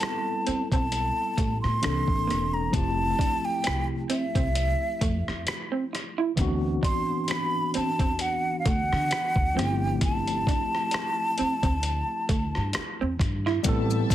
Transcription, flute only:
Already playing: A5
0.72 A5
1.61 C6
2.54 A#5
2.74 A5
3.45 G5
4.10 E5
6.85 C6
7.24 C6
7.30 B5
7.76 A5
8.21 F#5
8.59 F5
8.68 F#5
9.58 G5
10.04 A5

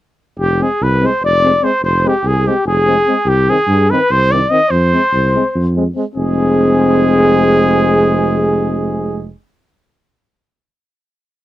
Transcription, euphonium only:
0.60 C4
1.01 C4
1.43 C4
1.62 C4
2.04 C4
2.46 C4
2.87 C4
3.07 C4
3.48 C4
3.92 C4
4.32 C4
4.50 C4
4.93 C4
5.35 C4
5.76 C4
5.95 C4
6.16 C4

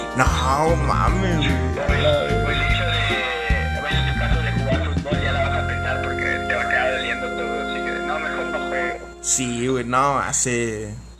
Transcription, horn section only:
Already playing: A#3 D#4 G4 A#4
0.67 G3 A#3 D#4 G4
1.07 D#3 G3 A#3 D#4
5.11 C3 F3 G#3 F4

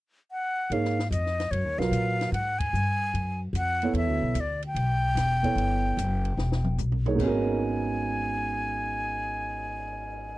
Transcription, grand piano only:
0.71 A#3 D#4 G#4 C#5
1.78 F#3 F4 A#4 B4
3.83 B3 E4 A4 C#5
5.43 B3 E4 A4 C#5
7.06 A#3 D#4 G#4 C#5
7.15 G#2 G#3
7.20 B3 C#4
7.24 F#4 A#4

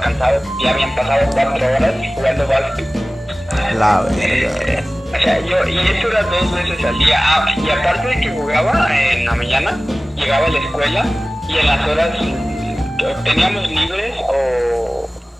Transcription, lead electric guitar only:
0.46 C6
0.84 A5
1.05 G5
1.23 A5
1.43 G5
1.63 F5
1.80 D5
2.00 F5
2.19 D5
2.38 C5
2.58 D5
6.24 C6
6.44 A5
6.63 C#6
6.81 C6
7.00 A5
7.19 G#5
7.39 G5
7.58 C6
7.78 A5
7.98 G5
8.17 F5
8.37 A5
8.55 G#5
8.74 G5
8.94 F5
9.14 D5
10.29 C6
10.68 D6
10.86 A5
11.06 G5
11.24 A5
12.03 F5
12.78 G5
13.75 A5

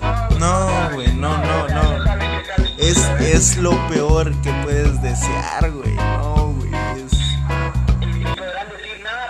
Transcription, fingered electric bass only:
Already playing: G#1
0.31 F#1
1.07 E2
1.69 D#2
1.83 D#2
2.82 C#2
2.97 C#2
3.34 B1
4.10 C#2
4.71 B1
4.86 B1
5.85 G#1
6.00 G#1
6.37 F#1
7.13 C#2
7.75 B1
7.89 B1

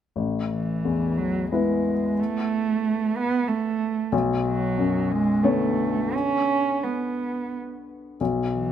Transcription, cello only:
0.51 E3
1.18 F#3
1.51 G#3
2.19 A3
3.17 B3
3.48 A3
4.46 F#3
5.11 G#3
5.44 A3
6.14 C#4
6.83 B3
8.53 E3

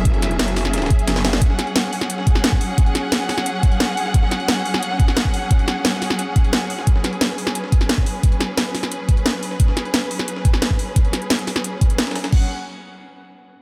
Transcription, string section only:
Already playing: F#3 C#4 G#4 E5
1.42 F#5
6.87 B4
12.33 F#3 C#4 G#4 F#5

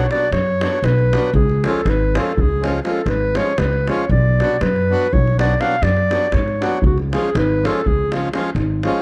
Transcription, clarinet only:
Already playing: C#5
0.11 D5
0.32 C#5
0.85 B4
1.35 G#4
1.66 A4
1.89 B4
2.20 A4
2.40 G#4
2.88 A4
3.09 B4
3.37 C#5
3.59 B4
3.89 C#5
4.11 D5
4.62 B4
5.13 C#5
5.40 D5
5.61 F5
5.83 D5
6.34 C#5
6.86 F#4
7.14 G#4
7.38 B4
7.66 A4
7.87 G#4

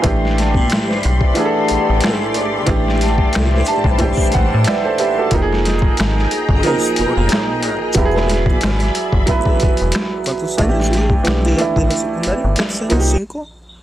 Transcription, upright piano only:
0.02 E3 A3 D4
0.07 G4
1.34 E3 A3 D4
1.39 G#4
1.45 A4
2.66 E3 A3 D4
2.71 G4
3.68 A5
3.98 E3 A3 D4 G5
4.03 G4
4.34 F#5
4.67 B4 D5 E5
4.85 A4 C5
5.00 G4 B4 E5
5.18 F#4 A4
5.31 F3 A#3 D#4
5.36 G4
5.42 G#4
6.62 F3 A#3 D#4
6.67 A#4
7.94 F#3 B3 E4
7.99 G4
8.05 G#4
9.26 F#3 B3 E4
9.31 B4
10.58 E3 A3 D4
10.62 F#4
10.69 G4
11.23 E3 A3 D4
11.29 G4
11.57 E3 A3 D4
11.61 E4
12.88 F3 A#3 D#4
12.93 F#4
13.00 G4

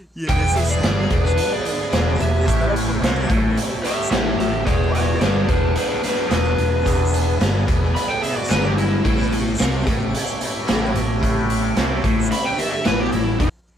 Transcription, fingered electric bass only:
0.29 E1
0.84 G1
1.11 E1
1.93 E1
2.20 E1
2.48 A1
3.02 C2
3.30 A1
4.11 A1
4.37 A1
4.67 E1
5.21 G1
5.49 E1
6.31 E1
6.59 E1
6.86 E1
7.41 G1
7.69 E1
8.51 G1
9.05 A1
9.61 C2
9.88 A1
10.69 A1
10.96 A1
11.23 A1
11.77 C2
12.04 A1
12.87 A1
13.13 A1
13.40 E1

